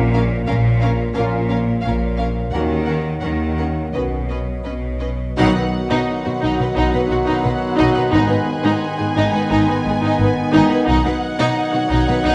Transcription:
Already playing: A#1 A#2 A#4 C#5 F5
0.14 C#4 A#4 F5
0.47 A#1 A#2 C#4 A#4 F5
0.81 C#4 A#4 F5
1.14 A#1 A#2 A#3 C#4 A#4 F5
1.19 C#4 F4
1.48 C#4 A#4 F5
1.82 A#1 A#2 C#4 F5
1.86 A#4
2.17 C#4 A#4 F5
2.50 D#2 A#2 D#3 A#3 C#4 A#4 F#5
2.54 C#4 F#4
2.85 C#4 A#4 F#5
3.20 D#2 D#3 C#4 A#4 F#5
3.57 C#4 A#4 F#5
3.93 B1 B2 D#3 B3 C#4 F#4 B4 D#5
4.29 C#4 B4 D#5
4.64 B1 B2 C#4 B4 D#5
4.99 C#4 B4 D#5
5.37 B1 B2 D#3 F#3 B3 D#4 F#4 D#5 F#5 B5
5.55 B2 D#4 B4
5.90 B2 D#4
6.09 C6
6.23 B2 D#4 F#4
6.40 B1 B2 D#4
6.57 B2 D#4
6.61 B4
6.74 B1 B2 D#4 F#6
6.90 B2 D#4
6.94 B4
7.07 D#4
7.11 B1 B2 F#4
7.23 D#4
7.28 B2
7.41 D#4 B4
7.45 B1 B2
7.75 D#4
7.79 B1 B2
7.93 B2 D#4 B4
8.10 G#2 G#3 D#4 G#5
8.14 G#1 G#5
8.27 G#2 D#4 B4
8.63 G#2 D#4
8.97 G#2 D#4 G#4
9.15 G#1 G#2 D#4
9.32 G#2 D#4 B4
9.49 G#1 G#2 D#4
9.67 G#2 D#4 B4
9.84 G#1 G#2 D#4 G#4
10.01 G#2 D#4
10.19 G#1 G#2 D#4 B4
10.52 G#1 G#2 D#4
10.69 G#2 D#4 B4
10.84 B1 B3 D#4 F#5 F#6 G#6
10.89 B2 D#3 F#3 D#4 B4 D#5 F#5
11.04 B2 D#4 B4
11.39 B2 D#4
11.71 B2 D#4 F#4
11.88 B1 B2 D#4
12.07 B2 D#4 B4
12.23 B1 B2 D#4 B6

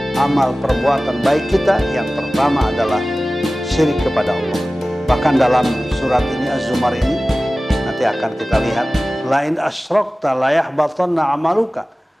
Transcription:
Already playing: C2 C3 E3 G3 A3 C4 E4 G4 A4 C5
0.14 C3 E3 G3 C4 E4 G4 A4 C5, snare, ride, tambourine
0.42 G3 C4 E4 G4 A4, ride
0.69 D2 D3 F3 A3 C4 D4 F4 A4 C5, kick, ride
0.96 C4 D4 F4 G4 C5 D5, ride
1.23 D3 A3 C4 D4 F4 A4 C5, snare, ride, tambourine
1.51 D2 C4 D4 F4 C5 D5, kick, ride
1.78 D2 A3 C4 D4 F4 A4 C5, kick, ride
2.05 C4 D4 F4 A4 C5, ride
2.33 E2 D3 A3 C4 D4 F4 A4 C5, snare, ride, tambourine
2.61 F2 D3 C4 D4 F4 A4 C5, kick, ride
2.83 G4
2.88 F2 F3 A3 D4 F4 A4 C5, ride
3.16 C4 D4 F4 A4 C5, ride
3.43 F3 A3 C4 D4 F4 A4 C5, snare, ride, tambourine
3.71 F2 C4 D4 F4 A4 C5, kick, ride
3.99 A3 C4 D4 F4 A4 C5, kick, ride
4.25 F2 C4 D4 F4 A4 C5, ride
4.54 F3 A3 C4 D4 F4 A4 C5, snare, ride, tambourine
4.81 C4 D4 F4 A4 C5, ride
5.08 D2 D3 A3 C4 D4 F4 A4 C5, kick, ride
5.36 C4 D4 F4 C5, ride
5.63 D3 A3 C4 D4 F4 A4 C5, snare, ride, tambourine
5.91 D2 C4 D4 F4 A4 C5, kick, ride
6.19 D2 A3 C4 D4 F4 G4 C5 D5, kick, ride
6.46 C4 D4 F4 C5, ride
6.73 F2 D3 A3 C4 D4 F4 A4 C5, snare, ride, tambourine
7.01 C2 C3 E3 G3 A3 C4 E4 G4 A4 E5, kick, snare, ride
7.29 C2 C3 E3 G3 C4 E4 G4 A4, kick, snare, crash
7.57 D5
7.70 C2 G3 C4 E4 G4 A4, kick, snare
8.13 C5
8.40 D4 C5
8.52 C2 C3 G3 D4 E4 G4 C5, kick, snare
8.68 D5
8.94 C2 C3 E3 G3 D4 E4 G4 C5, kick, snare, crash

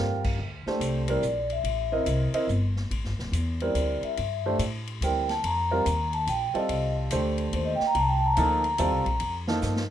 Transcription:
Already playing: G2 D3 G3 C4 F4 A#4 G5
0.24 kick, crash
0.39 D2
0.66 A3 D4 G4 C5, muted upright bass stroke, snare
0.79 C2, hi-hat pedal, ride
1.08 G3 C4 E4 A#4 D5, ride
1.22 A#1, hi-hat pedal
1.50 E5, ride
1.64 A1, ride
1.92 C4 E4 A#4 D#5
2.06 C2, hi-hat pedal, ride
2.33 C4 E4 A#4 D#5, muted upright bass stroke, ride
2.47 G1, hi-hat pedal
2.76 snare
2.91 A1, ride
3.05 G1, snare
3.19 D1, snare
3.32 E2, hi-hat pedal, ride
3.60 G3 C4 E4 A#4 D5, ride
3.75 D2, hi-hat pedal, ride
4.03 E5, muted upright bass stroke, ride
4.17 G2, ride
4.46 A3 D4 G4 C5
4.59 A2, hi-hat pedal, ride
4.87 ride
5.01 D2 G3 C4 E4 A#4 G5, hi-hat pedal, ride
5.29 A5, snare, ride
5.44 F2 A#5, ride
5.71 G3 C4 F4 A#4
5.86 D#2, hi-hat pedal, ride
6.13 A5, ride
6.27 A#1 G5, hi-hat pedal, ride
6.54 G3 C4 F4 A4 D#5, muted upright bass stroke, ride
6.69 C2, ride
7.11 D2 A3 D4 G4 C5, hi-hat pedal, ride
7.38 ride
7.53 D#2 C5, ride
7.65 D#5
7.75 G5
7.80 muted upright bass stroke, snare
7.87 A#5
7.95 C2 A5, ride
8.08 G5
8.18 A5
8.26 A#5
8.33 F3 A#5, hi-hat pedal, ride
8.37 D2 A#3 D#4 A4
8.64 ride
8.78 D#2 G3 C4 F4 A4, hi-hat pedal, ride
8.92 C2
9.06 A#1, kick, ride
9.20 F2, ride
9.48 F3 A#3 D#4 A4, snare
9.62 G2, snare, hi-hat pedal
9.76 snare

